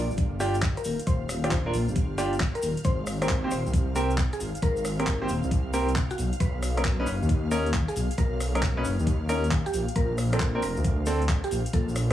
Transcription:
Already playing: D5 F5
0.11 G1, cabasa
0.17 kick, closed hi-hat, cabasa
0.40 D4 F4 G4, open hi-hat, cabasa
0.54 closed hi-hat, cabasa
0.62 kick, clap, closed hi-hat, cabasa
0.77 A#4, closed hi-hat, cabasa
0.84 D#1, open hi-hat, cabasa
0.99 closed hi-hat, cabasa
1.07 D#1 C5, kick, closed hi-hat, cabasa
1.29 cross-stick, open hi-hat, cabasa
1.44 D4 F4 G4, cross-stick, closed hi-hat, cabasa
1.51 C5, kick, clap, closed hi-hat, cabasa
1.66 D4 F4 A#4
1.74 A#1, open hi-hat, cabasa
1.88 G1, cabasa
1.96 kick, closed hi-hat, cabasa
2.18 D4 F4 G4, open hi-hat, cabasa
2.33 closed hi-hat, cabasa
2.40 kick, clap, closed hi-hat, cabasa
2.55 A#4, closed hi-hat, cabasa
2.62 D#1, open hi-hat, cabasa
2.77 closed hi-hat, cabasa
2.84 G#1 C5, kick, closed hi-hat, cabasa
3.07 cross-stick, open hi-hat, cabasa
3.22 C4 G4 A#4 C5, cross-stick, closed hi-hat, cabasa
3.29 kick, clap, closed hi-hat, cabasa
3.44 C4 G4 C5
3.51 D#1 C5, open hi-hat, cabasa
3.66 C2, cabasa
3.74 kick, closed hi-hat, cabasa
3.96 C4 G4 A#4, open hi-hat, cabasa
4.11 closed hi-hat, cabasa
4.18 kick, clap, closed hi-hat, cabasa
4.33 G#4, closed hi-hat, cabasa
4.40 G#1, open hi-hat, cabasa
4.55 closed hi-hat, cabasa
4.62 G#1 A#4, kick, closed hi-hat, cabasa
4.77 cabasa
4.85 cross-stick, open hi-hat, cabasa
4.99 C4 G4 A#4, cross-stick, closed hi-hat, cabasa
5.07 A#4, kick, clap, closed hi-hat, cabasa
5.22 C4 G4 C5
5.29 D#1, open hi-hat, cabasa
5.43 C2, cabasa
5.51 kick, closed hi-hat, cabasa
5.74 C4 G4 A#4, open hi-hat, cabasa
5.88 closed hi-hat, cabasa
5.96 kick, clap, closed hi-hat, cabasa
6.10 F#4, closed hi-hat, cabasa
6.18 B1, open hi-hat, cabasa
6.33 closed hi-hat, cabasa
6.40 B1 B4, kick, closed hi-hat, cabasa
6.63 cross-stick, open hi-hat, cabasa
6.77 C#4 D#4 A#4 B4, cross-stick, closed hi-hat, cabasa
6.85 kick, clap, closed hi-hat, cabasa
7.00 C#4 D#4 B4
7.06 F#1 B4, open hi-hat, cabasa
7.22 D#2, cabasa
7.29 kick, closed hi-hat, cabasa
7.51 C#4 D#4 A#4, open hi-hat, cabasa
7.66 closed hi-hat, cabasa
7.74 kick, clap, closed hi-hat, cabasa
7.88 G#4, closed hi-hat, cabasa
7.96 B1, open hi-hat, cabasa
8.11 closed hi-hat, cabasa
8.18 B1 A#4, kick, closed hi-hat, cabasa
8.40 cross-stick, open hi-hat, cabasa
8.55 C#4 D#4 A#4, cross-stick, closed hi-hat, cabasa
8.62 A#4, kick, clap, closed hi-hat, cabasa
8.77 C#4 D#4 B4
8.85 F#1, open hi-hat, cabasa
8.99 D#2, cabasa
9.07 kick, closed hi-hat, cabasa
9.29 C#4 D#4 A#4, open hi-hat, cabasa
9.44 closed hi-hat, cabasa
9.51 kick, clap, closed hi-hat, cabasa
9.66 G4, closed hi-hat, cabasa
9.74 A#1, open hi-hat, cabasa
9.88 closed hi-hat, cabasa
9.95 A#1 A#4, kick, closed hi-hat, cabasa
10.18 cross-stick, open hi-hat, cabasa
10.33 C4 D4 A4 A#4, cross-stick, closed hi-hat, cabasa
10.40 kick, clap, closed hi-hat, cabasa
10.55 C4 D4 A#4
10.62 F1 A#4, open hi-hat, cabasa
10.77 D2, cabasa
10.84 kick, closed hi-hat, cabasa
11.06 C4 D4 A4, open hi-hat, cabasa
11.22 closed hi-hat, cabasa
11.29 kick, clap, closed hi-hat, cabasa
11.44 G4, closed hi-hat, cabasa
11.51 A#1, open hi-hat, cabasa
11.66 closed hi-hat, cabasa
11.73 A#1 A4, kick, closed hi-hat, cabasa
11.89 cabasa
11.96 cross-stick, open hi-hat, cabasa

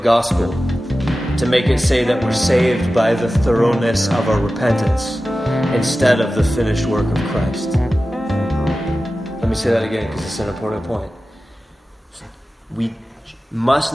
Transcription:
0.30 F2 F3 G3 A3 C4 D4, kick, closed hi-hat
0.52 F1, closed hi-hat
0.69 closed hi-hat
0.90 C2, closed hi-hat
1.08 snare, closed hi-hat
1.28 D2, closed hi-hat
1.45 closed hi-hat
1.66 D3, kick, closed hi-hat
1.83 kick, closed hi-hat
2.04 C4, closed hi-hat
2.20 A2 F3 G3 A3 C4 D4, closed hi-hat
2.42 F2, closed hi-hat
2.59 snare, closed hi-hat
2.80 F2, closed hi-hat
2.97 closed hi-hat
3.18 closed hi-hat
3.35 C2 E3 G3 A3 C4 D4, kick, closed hi-hat
3.56 C3, closed hi-hat
3.73 closed hi-hat
3.94 G2, closed hi-hat
4.11 snare, closed hi-hat
4.32 A1, closed hi-hat
4.49 closed hi-hat
4.70 A2 C4, closed hi-hat
4.87 kick, closed hi-hat
5.08 closed hi-hat
5.24 E3 G3 A3 C4 D4, closed hi-hat
5.46 C3, closed hi-hat
5.63 snare, closed hi-hat
5.84 closed hi-hat
6.01 A2, closed hi-hat
6.22 closed hi-hat
6.37 D2 F3 G3 A3 C4 E4 C5 E5 G5, kick, closed hi-hat
6.60 A1, closed hi-hat
6.77 closed hi-hat
6.98 A1, closed hi-hat
7.16 snare, closed hi-hat
7.36 C2, closed hi-hat
7.53 closed hi-hat
7.74 B2, kick, closed hi-hat
7.91 kick, closed hi-hat
8.11 C4, closed hi-hat
8.28 G2 F3 G3 A3 C4 E4, closed hi-hat
8.50 D2, closed hi-hat
8.67 snare, closed hi-hat
8.88 D2, closed hi-hat
9.05 closed hi-hat
9.26 closed hi-hat
9.42 G1 F3 G3 A3 C4 D4 F4 A5, kick, closed hi-hat
9.64 G2, closed hi-hat
9.81 closed hi-hat
10.01 D2, closed hi-hat
10.19 snare, closed hi-hat
10.40 F1, closed hi-hat
10.57 closed hi-hat
10.78 E2, closed hi-hat
10.95 kick, closed hi-hat
11.16 closed hi-hat
11.31 F3 G3 A3 C4 D4, closed hi-hat
11.53 closed hi-hat
11.71 snare, closed hi-hat
11.91 closed hi-hat
12.08 closed hi-hat
12.29 F2, closed hi-hat

